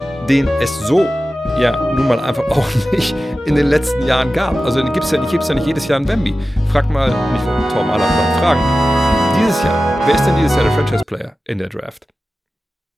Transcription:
Already playing: B1 E3 B3 D4 G#4 D5
0.30 A#4
0.43 D#2 D#3 C#4 E4 G4 C#5
0.82 D#5
0.95 D#3 C#4 E4 G4 E5
1.31 D#5
1.45 A#1 D#3 C#4 E4
1.49 G4
1.79 E3 C#4 D#4 G4
1.96 D#2 D#3 C#4 E4 G4
2.34 C#5
2.47 G#1 G#2 F#3 B3 D#4 B4
2.85 B4
2.98 G#2 F#3 B3 D#4 G#4
3.16 B1
3.33 D#2
3.37 A#4
3.49 B1 G#2 F#3 B3 D#4 B4
3.87 B4
4.01 G#2 F#3 B3 D#4
4.37 C#5
4.51 D#2 D#3 E3 G3 A#3 C#4 D#4 E4 G4 D#5
5.03 E2 D#3 G3 C#4 E4
5.54 A#1 D#3 E3 G3 C#4 D#4 E4 A#4
6.05 G1 D#3 G3 C#4 E4
6.56 G#1 G#2 F#3 B3 D#4
7.07 B1 G#2 F#3 B3 D#4 F#4 G#4 D#5
7.42 B3 D#4 F#4 G#4 B4 F#5
7.58 D#2 G#2 F#3 B3 D#4
7.92 D#3 F#3 A#3 G#4 D#5 F#5 A#5
8.09 E2 G#2 F#3 B3 D#4
8.44 E3 G#3 B3 G#4 C#5 E5 B5
8.60 C#2 C#3 G#3 B3 E4
9.11 F#2 C#3 G#3 B3 E4
9.44 B2 E3 G#3 E4 B4 C#5 G#5, muted upright bass stroke
9.61 E2 C#3 G#3 B3 E4
9.96 B2 E3 G#3 E4 B4 C#5 G#5, muted upright bass stroke
10.13 C#2 C#3 G#3 B3 E4
10.47 B3 D#4 F#4 G#4 B4 F#5
10.64 G#1 G#2 F#3 B3 D#4
10.91 F5
10.98 B3 D#4 F#4

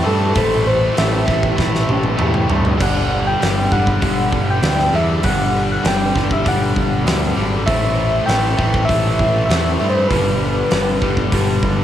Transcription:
Already playing: A2 E3 A3 G4 C5 E5 A5 C6
0.02 G2 A2 E3 A3 E4 A4
0.07 G3 C4
0.34 A1 A2 E3 G3 A3 C4 E4 C5, kick, open hi-hat
0.65 G3 C4 E4 C5
0.95 A2 E3 G3 A3 C4 E4 G4 E5, snare, open hi-hat
0.99 A1
1.25 A1 A2 E3 A3 C4 E4, kick
1.29 E3 G3, snare
1.43 kick
1.56 A1 A2 E3 G3 A3 C4 G4, kick, snare
1.60 E4
1.75 snare
1.88 A1 G3 C4 E4, high tom
2.03 high tom
2.16 E2 A2 E3 G3 A3 C4 E4 G4, mid tom
2.34 mid tom
2.47 G2 A2 E3 G3 A3 C4 E4 A4, floor tom
2.65 floor tom
2.77 G1 G2 D3 G3 B3 D5, kick, open hi-hat, crash
2.81 D4 D5 F#5 B5
3.09 B3 D4
3.27 G5
3.39 G1 G2 D3 G3 B3 D4 G4, open hi-hat
3.43 G3, snare
3.71 G1 G2 D3 G3 B3 D4 F#5, kick
3.87 kick
4.01 G1 G2 D3 G3 B3 D4 G4, kick, open hi-hat
4.32 G1 B3 D4, kick
4.50 G5
4.62 D2 G2 D3 G3 B3 D4 G4, snare, open hi-hat
4.79 snare
4.92 E2 G2 D3 G3 B3 D4 A4 E5
5.22 G1 G2 D3 G3 B3 D4 D5 F#5, kick, open hi-hat
5.54 B3 D4
5.72 F#5
5.82 G1 G2 D3 G3 B3 D4, snare, open hi-hat
5.86 D3 G3 G4 G5
6.14 G1 G2 D3 G3 B3 D4, kick, snare
6.19 D3
6.31 E5, kick
6.44 G1 G2 D3 G3 B3 D4 G4, kick, open hi-hat
6.48 D3 G3 F#5
6.75 G1 B3 D4, kick
7.04 D2 G2 D3 G3 B3 D4 G4, snare, open hi-hat
7.24 snare
7.35 G#1 G2 D3 F#3 G3 B3 D4 A4
7.66 A1 A2 E3 G3 A3 C4 E4 A4 C5 E5 C6, kick, open hi-hat
7.97 G3 C4 E4
8.26 A1 A2 E3 G3 A3 C4 E4 G4 G5, snare, open hi-hat
8.57 A1 A2 E3 G3 A3 C4 E4, kick
8.61 E3
8.74 kick
8.85 A2 E3 E5
8.89 A1 A2 E3 G3 A3 C4 E4 G4, kick, open hi-hat
9.19 A1 G3 C4 E4, kick
9.46 E2 A2 E3 G3 A3 E5
9.50 C4 E4 G4, snare, open hi-hat
9.79 G2 A2 E3 G3 A3 C4 E4 A4
9.90 C5
10.08 G1 G2 D3 G3 B3 D4 B4 D5 F#5 D6, kick, open hi-hat
10.40 B3 D4
10.70 G1 G2 D3 G3 B3 D4 G4, snare, open hi-hat
11.01 G1 G2 D3 G3 B3 D4, kick
11.17 kick
11.31 G1 G2 D3 G3 B3 D4 G4, kick, open hi-hat
11.61 G1 B3 D4, kick

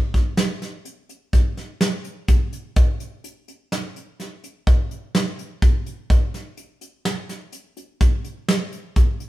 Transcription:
0.14 kick, closed hi-hat
0.37 snare, closed hi-hat
0.62 snare, closed hi-hat
0.85 closed hi-hat
1.09 closed hi-hat
1.33 kick, closed hi-hat
1.57 snare, closed hi-hat
1.81 snare, closed hi-hat
2.04 closed hi-hat
2.28 kick, closed hi-hat
2.53 closed hi-hat
2.76 kick, closed hi-hat
3.00 closed hi-hat
3.24 closed hi-hat
3.48 closed hi-hat
3.72 snare, closed hi-hat
3.96 closed hi-hat
4.20 snare, closed hi-hat
4.44 closed hi-hat
4.67 kick, closed hi-hat
4.91 closed hi-hat
5.15 snare, closed hi-hat
5.39 closed hi-hat
5.62 kick, closed hi-hat
5.86 closed hi-hat
6.10 kick, closed hi-hat
6.34 snare, closed hi-hat
6.57 closed hi-hat
6.81 closed hi-hat
7.05 snare, closed hi-hat
7.29 snare, closed hi-hat
7.52 closed hi-hat
7.77 closed hi-hat
8.01 kick, snare, closed hi-hat
8.24 closed hi-hat
8.48 snare, closed hi-hat
8.72 closed hi-hat
8.96 kick, closed hi-hat
9.20 closed hi-hat

